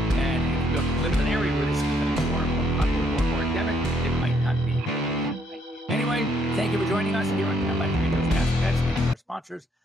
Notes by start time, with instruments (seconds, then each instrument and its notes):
Already playing: distorted electric guitar A3, tonewheel organ E4 B4 G5
0.10 fingered electric bass E1, distorted electric guitar E2 B2 E3, kick, ride
0.77 ride
0.97 snare
1.12 fingered electric bass D2, distorted electric guitar D3 A3 D4, tonewheel organ D4 A4 A5, kick, ride
1.80 ride
2.15 fingered electric bass E1, distorted electric guitar E2 B2 E3, tonewheel organ E4 B4 G5, snare, ride
2.81 fingered electric bass D2, distorted electric guitar D3 A3 D4, kick, ride
3.18 fingered electric bass E2, distorted electric guitar E3 B3 E4, kick, ride
3.83 fingered electric bass E1, distorted electric guitar E2 B2 E3, ride
4.21 distorted electric guitar E2 B2
4.86 distorted electric guitar D3 A3 D4
5.24 muted distorted electric guitar stroke
5.90 distorted electric guitar D3 A3 D4
6.27 distorted electric guitar E2 B2 E3
6.92 distorted electric guitar G2 D3 G3, tonewheel organ D4 G4
7.29 high tom
7.62 mid tom
7.94 distorted electric guitar E2 B2 E3, tonewheel organ E4 B4, mid tom
8.13 floor tom
8.31 fingered electric bass E1, distorted electric guitar E2 B2, tonewheel organ E4 B4 F#5, kick, crash
8.97 fingered electric bass E1, distorted electric guitar E2 B2, crash